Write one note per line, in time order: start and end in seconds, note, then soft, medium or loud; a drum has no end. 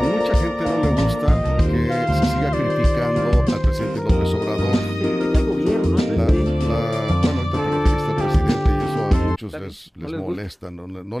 0.00 0.17 F3 medium
0.00 0.19 A#3 medium
0.00 0.18 A#3 medium
0.00 0.19 F4 medium
0.00 0.13 A4 medium
0.00 0.65 A#4 medium
0.00 1.19 A#4 medium
0.00 0.02 C5 medium
0.00 0.13 C5 medium
0.00 0.02 D5 medium
0.00 1.29 D5 medium
0.00 0.13 D5 medium
0.00 1.18 A#5 loud
0.00 closed hi-hat medium
0.04 0.18 D4 medium
0.04 0.18 A4 medium
0.19 0.48 A#3 medium
0.19 0.49 F4 medium
0.19 0.49 A4 medium
0.19 0.49 C5 medium
0.19 0.49 D5 medium
0.19 muted clean electric guitar stroke soft
0.19 closed hi-hat soft
0.34 kick medium
0.34 closed hi-hat medium
0.50 muted clean electric guitar stroke soft
0.64 0.83 F3 medium
0.64 1.24 A#3 medium
0.64 0.82 A#3 medium
0.64 0.82 D4 medium
0.64 1.24 F4 medium
0.64 0.81 A4 medium
0.64 1.24 A#4 medium
0.64 1.25 C5 medium
0.64 1.25 F5 medium
0.64 muted fingered electric bass stroke soft
0.64 cross-stick soft
0.64 closed hi-hat medium
0.83 0.94 D2 medium
0.83 muted clean electric guitar stroke soft
0.83 closed hi-hat medium
0.96 1.10 A1 medium
0.96 1.15 F3 medium
0.96 1.15 A#3 medium
0.96 1.15 D4 medium
0.96 1.15 A4 medium
0.96 cross-stick medium
0.96 closed hi-hat medium
1.27 1.41 A1 medium
1.27 1.36 F4 medium
1.27 1.64 D#5 medium
1.27 1.36 F5 medium
1.27 muted clean electric guitar stroke soft
1.27 kick medium
1.27 open hi-hat medium
1.36 1.45 G4 medium
1.36 1.45 G5 medium
1.44 1.56 C2 medium
1.44 1.57 F3 soft
1.44 1.58 A#3 soft
1.44 1.57 D4 soft
1.44 1.52 A4 medium
1.44 1.57 A4 medium
1.44 1.52 A5 medium
1.44 closed hi-hat medium
1.49 1.58 A#4 medium
1.49 1.58 A#5 medium
1.57 1.83 D#2 medium
1.57 2.18 D#3 medium
1.57 1.77 G3 medium
1.57 1.76 C4 medium
1.57 2.18 D#4 medium
1.57 2.18 F4 medium
1.57 1.75 F4 medium
1.57 1.66 F#4 medium
1.57 1.75 A#4 medium
1.57 3.74 C5 medium
1.57 2.18 C5 medium
1.57 3.74 C6 medium
1.57 kick medium
1.57 closed hi-hat medium
1.65 2.21 G4 medium
1.76 muted clean electric guitar stroke soft
1.90 2.55 F5 loud
1.90 muted clean electric guitar stroke soft
1.90 closed hi-hat medium
2.07 2.56 D2 medium
2.07 2.20 G3 soft
2.07 2.20 C4 soft
2.07 2.20 F4 medium
2.07 2.20 A#4 medium
2.07 closed hi-hat soft
2.21 2.40 G3 medium
2.21 2.38 C4 medium
2.21 2.38 F4 medium
2.21 2.37 A#4 medium
2.21 snare loud
2.21 closed hi-hat medium
2.38 muted clean electric guitar stroke soft
2.52 2.63 D#3 medium
2.52 2.67 G3 soft
2.52 2.68 C4 medium
2.52 2.63 D#4 medium
2.52 2.63 F4 medium
2.52 2.68 F4 medium
2.52 2.64 G4 medium
2.52 2.68 A#4 medium
2.52 2.64 C5 medium
2.52 3.49 D5 loud
2.52 closed hi-hat medium
2.69 2.99 D#3 medium
2.69 2.99 D#4 medium
2.69 2.99 F4 medium
2.69 2.99 G4 medium
2.69 2.99 C5 medium
2.69 muted clean electric guitar stroke soft
2.69 closed hi-hat soft
2.84 kick medium
2.84 closed hi-hat medium
3.01 muted clean electric guitar stroke soft
3.01 closed hi-hat soft
3.15 3.75 D#3 medium
3.15 3.34 G3 medium
3.15 3.33 C4 medium
3.15 3.75 D#4 medium
3.15 3.75 F4 medium
3.15 3.32 F4 medium
3.15 3.75 G4 medium
3.15 3.32 A#4 medium
3.15 3.23 B4 soft
3.15 muted fingered electric bass stroke soft
3.15 closed hi-hat medium
3.22 3.78 C5 medium
3.32 3.44 C2 medium
3.32 muted clean electric guitar stroke soft
3.32 kick medium
3.32 closed hi-hat medium
3.46 3.96 C5 medium
3.46 muted clean electric guitar stroke soft
3.46 snare medium
3.46 closed hi-hat medium
3.63 kick medium
3.63 closed hi-hat soft
3.78 3.93 G3 medium
3.78 3.93 C4 medium
3.78 3.93 F4 medium
3.78 3.94 A#4 medium
3.78 open hi-hat medium
3.95 4.55 A#4 medium
3.95 muted clean electric guitar stroke soft
3.95 closed hi-hat soft
4.09 4.34 F2 loud
4.09 4.69 F3 medium
4.09 4.28 A#3 medium
4.09 4.69 C4 medium
4.09 4.69 D#4 medium
4.09 4.27 D#4 medium
4.09 4.26 F4 medium
4.09 4.69 G4 medium
4.09 4.70 A#4 medium
4.09 4.26 A#4 medium
4.09 5.94 D#5 medium
4.09 5.94 D#6 loud
4.09 kick loud
4.09 closed hi-hat medium
4.27 muted clean electric guitar stroke soft
4.42 muted clean electric guitar stroke soft
4.42 closed hi-hat medium
4.58 5.06 G2 medium
4.58 4.71 A#3 soft
4.58 4.71 D#4 medium
4.58 4.71 F4 soft
4.58 4.71 A#4 medium
4.58 closed hi-hat medium
4.73 4.91 A#3 medium
4.73 4.89 D#4 medium
4.73 4.88 F4 medium
4.73 4.88 A#4 medium
4.73 snare loud
4.73 closed hi-hat medium
4.89 muted clean electric guitar stroke soft
4.89 closed hi-hat soft
5.03 5.14 F3 medium
5.03 5.18 A#3 medium
5.03 5.15 C4 medium
5.03 5.14 D#4 medium
5.03 5.18 D#4 medium
5.03 5.18 F4 medium
5.03 5.15 G4 medium
5.03 5.15 A#4 medium
5.03 5.19 A#4 medium
5.03 closed hi-hat medium
5.20 5.50 F3 medium
5.20 5.50 C4 medium
5.20 5.50 D#4 medium
5.20 5.50 G4 medium
5.20 5.50 A#4 loud
5.20 muted clean electric guitar stroke soft
5.20 closed hi-hat soft
5.35 kick medium
5.35 closed hi-hat medium
5.51 muted clean electric guitar stroke soft
5.51 closed hi-hat soft
5.65 6.25 F3 medium
5.65 5.87 A#3 medium
5.65 6.25 C4 medium
5.65 6.25 D#4 medium
5.65 5.83 D#4 medium
5.65 5.83 F4 medium
5.65 6.26 G4 medium
5.65 6.26 A4 medium
5.65 5.82 A#4 medium
5.65 muted fingered electric bass stroke soft
5.65 closed hi-hat medium
5.83 5.95 F2 medium
5.83 muted clean electric guitar stroke medium
5.83 closed hi-hat medium
5.97 6.16 A#3 medium
5.97 6.16 D#4 medium
5.97 6.16 F4 medium
5.97 6.17 A#4 medium
5.97 snare loud
5.97 closed hi-hat medium
6.16 6.27 F2 medium
6.27 6.77 D2 loud
6.27 7.29 D3 loud
6.27 7.29 D4 medium
6.27 7.30 F4 medium
6.27 7.30 A4 medium
6.27 7.30 C5 loud
6.27 8.76 D5 medium
6.27 8.76 D6 loud
6.27 muted clean electric guitar stroke soft
6.27 kick loud
6.27 open hi-hat medium
6.46 6.59 A3 soft
6.46 6.59 C4 soft
6.46 6.59 F4 medium
6.46 6.58 A4 medium
6.46 closed hi-hat medium
6.60 6.78 A3 medium
6.60 6.77 C4 medium
6.60 6.77 F4 medium
6.60 6.76 A4 medium
6.60 closed hi-hat medium
6.78 muted clean electric guitar stroke soft
6.92 muted clean electric guitar stroke soft
6.92 closed hi-hat medium
7.08 7.57 F2 medium
7.08 7.22 A3 soft
7.08 7.22 C4 soft
7.08 7.21 F4 medium
7.08 7.21 A4 medium
7.08 closed hi-hat soft
7.22 7.41 A3 medium
7.22 7.40 C4 medium
7.22 7.40 F4 medium
7.22 7.39 A4 medium
7.22 snare loud
7.22 closed hi-hat medium
7.41 muted clean electric guitar stroke soft
7.53 7.64 D3 medium
7.53 7.69 A3 medium
7.53 7.69 C4 medium
7.53 7.65 D4 medium
7.53 7.65 F4 medium
7.53 7.69 F4 medium
7.53 7.65 A4 medium
7.53 7.69 A4 medium
7.53 7.65 C5 medium
7.53 closed hi-hat medium
7.58 8.23 A4 loud
7.71 8.00 D3 medium
7.71 8.01 D4 medium
7.71 8.01 F4 medium
7.71 8.01 A4 medium
7.71 8.01 C5 medium
7.71 muted clean electric guitar stroke soft
7.71 closed hi-hat soft
7.85 kick medium
7.85 closed hi-hat medium
8.03 muted clean electric guitar stroke soft
8.03 closed hi-hat soft
8.16 8.76 D3 medium
8.16 8.35 A3 medium
8.16 8.34 C4 medium
8.16 8.76 D4 medium
8.16 8.76 F4 medium
8.16 8.33 F4 medium
8.16 8.76 A4 medium
8.16 8.33 A4 medium
8.16 8.76 C5 medium
8.16 muted fingered electric bass stroke soft
8.16 closed hi-hat medium
8.21 9.15 G4 loud
8.34 8.46 D#2 medium
8.34 muted clean electric guitar stroke medium
8.34 kick medium
8.34 closed hi-hat medium
8.47 muted clean electric guitar stroke soft
8.47 snare loud
8.47 closed hi-hat medium
8.65 kick medium
8.80 8.94 A3 medium
8.80 8.95 C4 medium
8.80 8.95 F4 medium
8.80 8.95 A4 medium
8.80 open hi-hat medium
8.97 muted clean electric guitar stroke soft
8.97 closed hi-hat soft
9.10 9.35 F2 loud
9.10 9.36 F3 medium
9.10 9.30 F3 medium
9.10 9.36 C4 medium
9.10 9.28 C4 medium
9.10 9.36 D#4 medium
9.10 9.28 D#4 medium
9.10 9.36 G4 medium
9.10 9.36 A4 loud
9.10 9.28 A4 medium
9.10 9.36 A4 loud
9.10 9.36 C5 loud
9.10 9.36 C6 loud
9.10 kick loud
9.10 closed hi-hat medium
9.28 muted clean electric guitar stroke soft
9.28 closed hi-hat soft